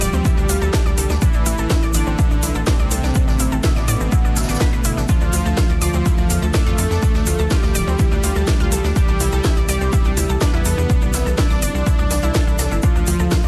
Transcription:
Already playing: D3 F3 G3 G4, downlifter
0.01 D1 D5 D6, open hi-hat, shaker
0.13 D2 C4 C5, shaker
0.25 E4 E5, kick, shaker
0.37 D2 D4 D5, shaker
0.49 D2 F4 F5, open hi-hat, shaker
0.62 D2 A4 A5, shaker
0.73 D4 D5, kick, snare, shaker
0.86 D2 D5 D6, shaker
0.98 C2 A4 A5, open hi-hat, shaker
1.10 D2 D4 D5, snare, shaker
1.22 E3 A3 D4 E4 D5, kick, shaker
1.33 A1 D4 D5, shaker
1.46 A1 E4 E5, open hi-hat, shaker
1.58 A1 A4 A5, shaker
1.70 E4 E5, kick, snare, shaker
1.82 A1 D5 D6, shaker
1.94 A1 D3 D4 D5 D6, open hi-hat, shaker
2.06 A1 C4 C5, shaker
2.18 E4 E5, kick, shaker
2.31 A1 D4 D5, shaker
2.42 B1 E4 E5, snare, open hi-hat, shaker
2.55 A1 A4 A5, shaker
2.67 C3 C4 D4 D5, kick, snare, shaker
2.79 C2 D5 D6, shaker
2.91 C2 A4 A5, open hi-hat, shaker
3.03 C2 D4 D5, snare, shaker
3.15 D3 D4 D5, kick, shaker
3.28 A1 D4 D5, snare, shaker
3.39 A1 E4 E5, open hi-hat, shaker
3.52 A1 A4 A5, shaker
3.63 B2 B3 E4 E5, kick, snare, shaker
3.76 A1 D5 D6, snare, shaker
3.88 A2 D5 D6, open hi-hat, shaker
4.00 A1 C4 C5, shaker
4.12 E4 E5, kick, shaker
4.24 A1 D4 D5, shaker
4.36 A1 E4 E5, snare, open hi-hat, shaker
4.43 snare, shaker
4.48 A1 D4 D5, snare, shaker
4.54 snare, shaker
4.60 B4 B5, kick, snare, shaker
4.73 A1 B4 B5, shaker
4.84 G1 E4 E5, open hi-hat, shaker
4.97 A1 D4 D5, snare, shaker
5.09 F3 D4 F4 D5, kick, shaker
5.21 D2 D4 D5, shaker
5.33 D2 F4 F5, open hi-hat, shaker
5.45 D2 A4 A5, shaker
5.57 F4 F5, kick, snare, shaker
5.70 D2 D5 D6, shaker
5.81 D2 F3 F4 D5 D6, open hi-hat, shaker
5.93 D2 C4 C5, shaker
6.06 E4 E5, kick, shaker
6.18 D2 D4 D5, shaker
6.29 E2 F4 F5, snare, open hi-hat, shaker
6.42 D2 A4 A5, shaker
6.54 A3 D4 A4 D5, kick, snare, shaker
6.66 F2 F4 F5, shaker
6.78 F2 A4 A5, open hi-hat, shaker
6.90 F2 D4 D5, snare, shaker
7.02 D4 D5, kick, shaker
7.15 D2 D4 D5, snare, shaker
7.26 D2 F4 F5, open hi-hat, shaker
7.39 D2 A4 A5, shaker
7.50 G3 F4 G4 F5, kick, snare, shaker
7.63 D2 D5 D6, snare, shaker
7.75 D1 D5 D6, open hi-hat, shaker
7.87 D2 C4 C5, shaker
7.99 E4 E5, kick, shaker
8.12 D2 D4 D5, shaker
8.23 D2 F4 F5, open hi-hat, shaker
8.36 D2 A4 A5, shaker
8.47 D4 D5, kick, snare, shaker
8.60 D2 F4 F5, shaker
8.72 C2 A4 A5, open hi-hat, shaker
8.84 D2 D4 D5, snare, shaker
8.96 C3 E3 G3 D4 G4 D5, kick, shaker
9.08 C2 D4 D5, shaker
9.20 C2 E4 E5, open hi-hat, shaker
9.32 C2 A4 A5, shaker
9.44 E4 E5, kick, snare, shaker
9.57 C2 D5 D6, shaker
9.69 C2 G3 G4 D5 D6, open hi-hat, shaker
9.81 C2 C4 C5, shaker
9.93 E4 E5, kick, shaker
10.05 C2 D4 D5, shaker
10.16 D2 E4 E5, snare, open hi-hat, shaker
10.29 C2 A4 A5, shaker
10.41 B3 D4 B4 D5, kick, snare, shaker
10.54 E2 E4 E5, shaker
10.65 E2 A4 A5, open hi-hat, shaker
10.78 E2 D4 D5, shaker
10.90 D4 D5, kick, shaker
11.02 C2 D4 D5, shaker
11.13 C2 E4 E5, snare, open hi-hat, shaker
11.26 C2 A4 A5, shaker
11.38 D4 E4 D5 E5, kick, snare, shaker
11.50 C2 D5 D6, snare, shaker
11.62 G1 D5 D6, open hi-hat, shaker
11.74 C2 C4 C5, shaker
11.86 E4 E5, kick, shaker
11.99 D2 D4 D5, shaker
12.11 C2 D4 D5, snare, open hi-hat, shaker
12.23 C2 E4 E5, shaker
12.34 A4 A5, kick, snare, shaker
12.47 C2 E4 E5, shaker
12.59 C2 A4 A5, snare, open hi-hat, shaker
12.71 G1 E4 E5, shaker
12.83 D3 F3 A3 D4 F4 D5, kick, shaker
12.95 D2 D4 D5, shaker
13.07 D2 F4 F5, open hi-hat, shaker
13.19 D2 A4 A5, shaker
13.31 F4 F5, kick, snare, shaker
13.43 D2 D5 D6, shaker

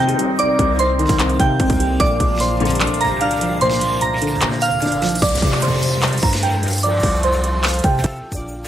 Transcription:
Already playing: C3 D#3 C4 D#4 A#4
0.00 C4 G5 G6
0.09 closed hi-hat
0.18 G3, closed hi-hat
0.39 C3 D5 D6, closed hi-hat
0.59 C2 C3, kick, closed hi-hat
0.79 C3 C5 C6, closed hi-hat
0.99 D#3, closed hi-hat
1.09 C2, kick, closed hi-hat
1.19 C3, clap, closed hi-hat
1.29 closed hi-hat
1.39 C3 G5 G6, kick, closed hi-hat
1.60 C2 C4, kick, closed hi-hat
1.70 C2, kick, closed hi-hat
1.80 G3, closed hi-hat
2.00 A#1 A#2 D4 A#4 D5 F5 D6, kick, closed hi-hat
2.20 A#1 A#2, kick, closed hi-hat
2.40 A#2 C5 C6, closed hi-hat
2.60 A#1 F2 D3, closed hi-hat
2.65 closed hi-hat
2.70 closed hi-hat
2.75 closed hi-hat
2.80 A#2, clap, closed hi-hat
2.87 closed hi-hat
2.94 closed hi-hat
3.01 A#5 A#6, closed hi-hat
3.21 D4 F5 F6, closed hi-hat
3.31 closed hi-hat
3.41 F3, closed hi-hat
3.61 A#2 C5 C6, closed hi-hat
3.81 A#2, closed hi-hat
4.01 A#2 A#5 A#6, closed hi-hat
4.22 D3, closed hi-hat
4.41 A#2, clap, closed hi-hat
4.62 F5 F6, closed hi-hat
4.82 D4, closed hi-hat
4.92 closed hi-hat
5.02 F3, closed hi-hat
5.09 closed hi-hat
5.15 closed hi-hat
5.22 C2 D5 D6, kick, closed hi-hat, crash, downlifter
5.29 closed hi-hat
5.35 closed hi-hat
5.42 C3, kick, closed hi-hat
5.52 clap
5.62 C5 C6, closed hi-hat
5.83 closed hi-hat
6.03 clap, closed hi-hat
6.08 closed hi-hat
6.13 closed hi-hat
6.18 closed hi-hat
6.23 G2 A#5 A#6, kick, closed hi-hat
6.33 closed hi-hat
6.43 G5 G6, closed hi-hat
6.63 closed hi-hat
6.68 closed hi-hat
6.73 closed hi-hat
6.78 closed hi-hat
6.83 D5 D6, closed hi-hat
7.03 C2, kick, open hi-hat
7.23 C5 C6, closed hi-hat
7.44 closed hi-hat
7.64 clap, closed hi-hat
7.69 closed hi-hat
7.74 closed hi-hat
7.79 closed hi-hat
7.84 C3 G5 G6, kick, closed hi-hat

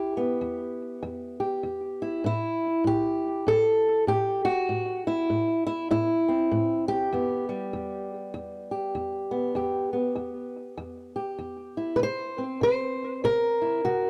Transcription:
Already playing: E2 E4 G4
0.17 B3
0.41 E2
1.03 E2
1.40 G4
1.63 E2
2.02 E4
2.24 A2 E4
2.84 A2 G4
3.47 A2 A4
4.07 A2 G4
4.45 F#4
4.69 A2
5.07 E4
5.30 A2
5.67 E4
5.91 A2 E4
6.28 C4
6.52 A2
6.88 G4
7.13 E2 B3
7.49 G3
7.73 E2
8.34 E2
8.71 G4
8.95 E2
9.31 B3
9.55 E2 G4
9.93 B3
10.15 E2
10.77 E2
11.16 G4
11.39 E2
11.77 E4
11.96 C3 B4
12.03 C5
12.38 C4
12.61 C3 C5
13.24 C3 A#4
13.62 E4
13.85 C3 F#4

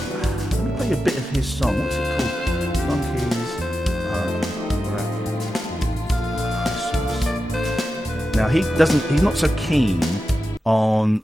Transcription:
Already playing: D3 E3 G3 B3 D4 F#4 G4 B4 D5
0.10 E3 G3 D4 F#4, closed hi-hat
0.24 G1, kick, closed hi-hat
0.38 snare, closed hi-hat
0.51 A1 C#3 G3 A#3 C#4 A4 A#4 E5, kick, closed hi-hat
0.79 A1, snare, closed hi-hat
0.93 closed hi-hat
1.08 snare
1.34 C#2, kick, closed hi-hat
1.49 closed hi-hat
1.62 D2 D3 F3 C4 D4 E4 A4 F5, kick, closed hi-hat
1.67 F4 C5
1.77 closed hi-hat
1.91 D2, closed hi-hat
2.05 closed hi-hat
2.19 snare
2.33 closed hi-hat
2.46 F2 E3 C4 D4 F4, kick, closed hi-hat
2.59 F3 C4 D4 E4, closed hi-hat
2.67 F4
2.75 E2 G4, kick, closed hi-hat
2.89 snare
3.02 D2, closed hi-hat
3.17 snare, closed hi-hat
3.31 A4, snare
3.45 closed hi-hat
3.58 E2 C5, closed hi-hat
3.73 closed hi-hat
3.86 F2 D#3 F3 G3 A3 C4 D#4 F4 G4 A4 D#5, kick, closed hi-hat
4.00 closed hi-hat
4.14 F2, closed hi-hat
4.27 F3 A3 D#4 A4, closed hi-hat
4.43 snare
4.56 F3 A3 D#4 G4
4.70 G2 D#5, kick, closed hi-hat
4.84 closed hi-hat
4.98 A2 F5, closed hi-hat
5.12 closed hi-hat
5.26 A2 G5, closed hi-hat
5.40 snare, closed hi-hat
5.54 A5, snare
5.81 A1 C6, kick, closed hi-hat
5.96 closed hi-hat
6.09 A#1 D3 F3 A#3 D4 G#4 A4 D5 F5, kick, closed hi-hat
6.17 A4
6.24 closed hi-hat
6.37 A#1, closed hi-hat
6.51 closed hi-hat
6.66 snare
6.93 C2 F3 A#3 D4 A4, kick, closed hi-hat
7.08 F3 A#3 D4 A4, snare, closed hi-hat
7.22 A#1, kick, closed hi-hat
7.26 D5
7.36 closed hi-hat
7.50 A1, closed hi-hat
7.54 C5
7.63 snare, closed hi-hat
7.78 snare
8.05 D#1, closed hi-hat
8.10 B4
8.19 closed hi-hat
8.33 E1 F3 G#3 B3 D4 E4 G#4 D5, kick, closed hi-hat
8.61 E1, closed hi-hat
8.74 F3 D4 E4 G#4, closed hi-hat
8.90 snare
9.03 F3 D4 E4 B4
9.17 F1, kick, closed hi-hat
9.31 closed hi-hat
9.45 G#1, kick, closed hi-hat
9.73 G#1, closed hi-hat
9.87 closed hi-hat
10.02 snare
10.28 G#1, kick, closed hi-hat
10.43 closed hi-hat

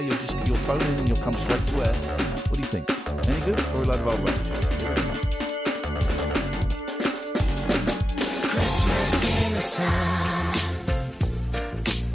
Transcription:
Already playing: F#4 C#5 F#5
0.11 snare, closed hi-hat
0.20 snare
0.29 F#1, closed hi-hat
0.46 kick, closed hi-hat
0.55 snare
0.63 snare, closed hi-hat
0.81 F#1, snare, closed hi-hat
0.89 closed hi-hat
0.98 G#1, closed hi-hat
1.07 kick, closed hi-hat
1.15 closed hi-hat
1.33 closed hi-hat
1.41 snare
1.50 F#1, snare, closed hi-hat
1.59 kick
1.67 kick, snare, closed hi-hat
1.76 snare, closed hi-hat
1.85 D2 D4, kick, closed hi-hat
1.93 snare
2.02 snare, closed hi-hat
2.07 A4 D5
2.19 snare, closed hi-hat
2.28 closed hi-hat
2.36 snare, closed hi-hat
2.45 kick, closed hi-hat
2.54 closed hi-hat
2.62 snare, closed hi-hat
2.71 closed hi-hat
2.89 snare, closed hi-hat
2.97 snare
3.06 D2, closed hi-hat
3.23 kick, closed hi-hat
3.32 snare
3.41 snare, closed hi-hat
3.57 D2, snare, closed hi-hat
3.67 closed hi-hat
3.75 closed hi-hat
3.84 kick, closed hi-hat
3.93 closed hi-hat
4.09 F#1, snare, closed hi-hat
4.27 A1, snare, closed hi-hat
4.36 kick
4.45 closed hi-hat
4.53 snare, closed hi-hat
4.62 D2, kick, closed hi-hat
4.71 snare
4.79 snare, closed hi-hat
4.97 snare, closed hi-hat
5.06 closed hi-hat
5.14 snare, closed hi-hat
5.23 kick, closed hi-hat
5.32 closed hi-hat
5.40 snare, closed hi-hat
5.49 closed hi-hat
5.66 snare, closed hi-hat
5.75 snare
5.83 D2, closed hi-hat
6.01 kick, snare, closed hi-hat
6.10 snare
6.18 snare, closed hi-hat
6.35 F#1, snare, closed hi-hat
6.44 closed hi-hat
6.53 snare, closed hi-hat
6.62 kick, closed hi-hat
6.70 closed hi-hat
6.79 closed hi-hat
6.88 snare, closed hi-hat
7.05 snare, closed hi-hat
7.13 snare, closed hi-hat
7.22 closed hi-hat
7.40 F#1 F#3 C#4 F#4 G#5, kick, closed hi-hat, crash
7.48 snare
7.57 snare, closed hi-hat, shaker
7.74 snare, closed hi-hat
7.83 closed hi-hat
7.92 C#5, snare, closed hi-hat, shaker
8.00 kick, closed hi-hat
8.09 closed hi-hat
8.18 snare, shaker
8.26 closed hi-hat, shaker
8.39 G#5
8.43 snare, closed hi-hat
8.52 snare
8.61 F#1, closed hi-hat, shaker
8.78 kick, closed hi-hat
8.87 snare
8.96 snare, closed hi-hat, shaker
9.13 F#1, snare, closed hi-hat
9.22 closed hi-hat
9.30 closed hi-hat, shaker
9.39 closed hi-hat, shaker

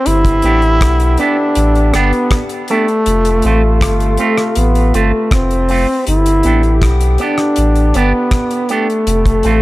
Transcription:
0.05 G1 D3 B3 E4 G4, closed hi-hat
0.25 kick, closed hi-hat
0.42 A1 B3 D4 G4, closed hi-hat
0.62 closed hi-hat
0.81 B1, kick, cross-stick, closed hi-hat
1.00 muted clean electric guitar stroke, closed hi-hat
1.17 B3 D4 G4, closed hi-hat
1.55 A1, closed hi-hat
1.75 closed hi-hat
1.94 G1 B3 D4 G4, cross-stick, closed hi-hat
2.13 closed hi-hat
2.31 kick, cross-stick, closed hi-hat
2.49 closed hi-hat
2.68 A3 B3 D4 G4, closed hi-hat
2.88 closed hi-hat
3.06 F1 C3 A3 F4, closed hi-hat
3.25 closed hi-hat
3.42 A1 A3 C4 F4, closed hi-hat
3.81 G1, kick, cross-stick, closed hi-hat
4.00 muted clean electric guitar stroke, closed hi-hat
4.17 A3 C4 F4, closed hi-hat
4.38 cross-stick, closed hi-hat
4.55 A1 B3, closed hi-hat
4.75 closed hi-hat
4.94 G1 A3 C4 F4, closed hi-hat
5.31 F1 C4, kick, cross-stick, closed hi-hat
5.51 closed hi-hat
5.69 A3 C4 F4, open hi-hat
6.06 G1 D3 B3 E4 G4, closed hi-hat
6.26 closed hi-hat
6.43 A1 B3 D4 G4, closed hi-hat
6.63 closed hi-hat
6.82 B1, kick, cross-stick, closed hi-hat
7.01 muted clean electric guitar stroke, closed hi-hat
7.18 B3 D4 G4, closed hi-hat
7.38 cross-stick, closed hi-hat
7.56 A1, closed hi-hat
7.76 closed hi-hat
7.94 G1 B3 D4 G4, closed hi-hat
8.31 kick, cross-stick, closed hi-hat
8.51 closed hi-hat
8.69 A3 B3 D4 G4, closed hi-hat
8.90 closed hi-hat
9.07 F1 C3 F3 A4, closed hi-hat
9.26 kick, closed hi-hat
9.43 A1 A3 C4 F4, closed hi-hat

